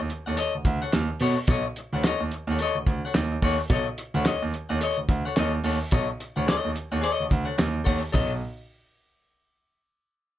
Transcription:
0.10 muted clean electric guitar stroke, closed hi-hat
0.26 grand piano D#2, clean electric guitar A4 C#5 F#5
0.37 clean electric guitar A4 C#5 D#5, closed hi-hat
0.55 grand piano D2
0.65 grand piano D2, muted clean electric guitar stroke, kick, closed hi-hat
0.82 clean electric guitar A4 C#5 F#5
0.93 grand piano D#2, snare, clap, closed hi-hat
1.09 muted clean electric guitar stroke
1.20 grand piano B2, clean electric guitar A4 C#5 F#5, open hi-hat
1.38 muted clean electric guitar stroke
1.47 grand piano B1, clean electric guitar A4 C#5 D#5, kick, closed hi-hat
1.67 muted clean electric guitar stroke
1.76 muted clean electric guitar stroke, closed hi-hat
1.93 grand piano D2, clean electric guitar A4 C#5 F#5
2.04 grand piano D#2, clean electric guitar A4 C#5 D#5, snare, clap, closed hi-hat
2.20 grand piano D#2
2.32 muted clean electric guitar stroke, closed hi-hat
2.47 grand piano D#2, clean electric guitar C#5 F#5
2.52 clean electric guitar A4
2.59 clean electric guitar A4 C#5 D#5, closed hi-hat
2.75 grand piano D2
2.86 grand piano D2, muted clean electric guitar stroke, kick, closed hi-hat
3.05 clean electric guitar A4 C#5 F#5
3.14 grand piano D#2, snare, clap, closed hi-hat
3.32 muted clean electric guitar stroke
3.42 grand piano D#2, clean electric guitar A4 C#5 F#5, kick, open hi-hat
3.60 muted clean electric guitar stroke
3.70 grand piano B1, clean electric guitar A4 C#5 D#5, kick, closed hi-hat
3.88 muted clean electric guitar stroke
3.98 muted clean electric guitar stroke, closed hi-hat
4.14 grand piano D2, clean electric guitar A4 C#5 F#5
4.25 grand piano D#2, clean electric guitar A4 C#5 D#5, snare, clap, closed hi-hat
4.42 grand piano D#2
4.53 muted clean electric guitar stroke, closed hi-hat
4.69 grand piano D#2, clean electric guitar A4 C#5 F#5
4.81 clean electric guitar A4 C#5 D#5, closed hi-hat
4.97 grand piano D2
5.09 grand piano D2, muted clean electric guitar stroke, kick, closed hi-hat
5.25 clean electric guitar A4 C#5 F#5
5.36 grand piano D#2, clean electric guitar A4 C#5 D#5, snare, clap, closed hi-hat
5.54 muted clean electric guitar stroke
5.64 grand piano D#2, clean electric guitar A4 C#5 F#5, open hi-hat
5.81 muted clean electric guitar stroke
5.91 grand piano B1, clean electric guitar A4 C#5 D#5, kick, closed hi-hat
6.08 muted clean electric guitar stroke
6.20 muted clean electric guitar stroke, closed hi-hat
6.36 grand piano D2, clean electric guitar A4 C#5 F#5
6.47 grand piano D#2, clean electric guitar A4 C#5 D#5, snare, clap, closed hi-hat
6.65 grand piano D#2
6.75 muted clean electric guitar stroke, closed hi-hat
6.92 grand piano D#2, clean electric guitar A4 C#5 F#5
7.01 clean electric guitar A4 C#5 D#5, closed hi-hat
7.20 grand piano D2
7.29 grand piano D2, muted clean electric guitar stroke, kick, closed hi-hat
7.45 clean electric guitar A4 C#5 F#5
7.58 grand piano D#2, snare, clap, closed hi-hat
7.74 muted clean electric guitar stroke
7.84 grand piano D#2, clean electric guitar A4 C#5 F#5, kick, open hi-hat
8.01 muted clean electric guitar stroke
8.12 grand piano B1, clean electric guitar A4 C#5 D#5, kick, floor tom, ride bell

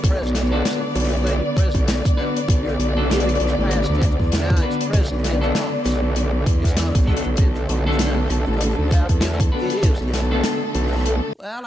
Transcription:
Already playing: string section D3 B3 D5
0.04 wobble bass B1, kick, closed hi-hat
0.22 wobble bass B1, cross-stick
0.35 snare, closed hi-hat
0.52 clean electric guitar B3 D4 F#4 A4
0.65 snare, closed hi-hat
0.95 wobble bass B1, closed hi-hat
1.00 closed hi-hat
1.05 closed hi-hat
1.09 closed hi-hat
1.13 closed hi-hat
1.16 closed hi-hat
1.19 closed hi-hat
1.23 closed hi-hat
1.27 closed hi-hat
1.57 kick, closed hi-hat
1.74 wobble bass B1, kick, closed hi-hat
1.88 snare, closed hi-hat
2.05 kick, closed hi-hat
2.17 clean electric guitar B3 D4 F#4 B4
2.36 closed hi-hat
2.48 wobble bass B1, kick, closed hi-hat
2.68 cross-stick
2.79 wobble bass B1, closed hi-hat
2.97 clean electric guitar B3 D4 F#4 A4
3.11 snare, closed hi-hat
3.20 closed hi-hat
3.29 closed hi-hat
3.35 closed hi-hat
3.40 wobble bass B1, closed hi-hat
3.49 cross-stick
3.58 wobble bass A1
3.71 closed hi-hat
3.90 wobble bass D2
4.02 kick, closed hi-hat
4.19 wobble bass E2, kick
4.32 snare, closed hi-hat
4.50 kick
4.57 closed hi-hat
4.62 clean electric guitar B3 D4 F#4 B4
4.81 closed hi-hat
4.93 wobble bass B1, kick, closed hi-hat
5.12 wobble bass B1, cross-stick
5.18 cross-stick
5.24 cross-stick, snare, closed hi-hat
5.33 cross-stick
5.41 clean electric guitar B3 D4 F#4 A4
5.55 snare, closed hi-hat
5.85 wobble bass B1, cross-stick, closed hi-hat
6.16 closed hi-hat
6.46 wobble bass E2, kick, closed hi-hat
6.64 kick, closed hi-hat
6.77 snare, closed hi-hat
6.95 wobble bass B1, kick, closed hi-hat
7.07 clean electric guitar B3 D4 F#4 A4, kick
7.17 closed hi-hat
7.26 wobble bass B1
7.37 wobble bass B1, string section A3 A4, kick, closed hi-hat
7.55 cross-stick
7.69 wobble bass B1, closed hi-hat
7.87 clean electric guitar B3 D4 F#4 A4
7.99 snare, closed hi-hat
8.30 wobble bass B1, cross-stick, closed hi-hat
8.48 wobble bass A1
8.61 closed hi-hat
8.78 wobble bass D2
8.91 kick, closed hi-hat
9.09 wobble bass E2, kick, closed hi-hat
9.21 snare, closed hi-hat
9.40 kick, closed hi-hat
9.52 clean electric guitar B3 D4 F#4 B4
9.70 closed hi-hat
9.83 wobble bass B1, kick, closed hi-hat
10.01 wobble bass B1, cross-stick
10.14 snare, closed hi-hat
10.31 clean electric guitar B3 D4 F#4 A4
10.44 snare, closed hi-hat
10.75 wobble bass B1, closed hi-hat
10.79 cross-stick
10.83 cross-stick
10.87 cross-stick
10.92 cross-stick
10.95 cross-stick
10.98 cross-stick
11.01 cross-stick
11.06 closed hi-hat

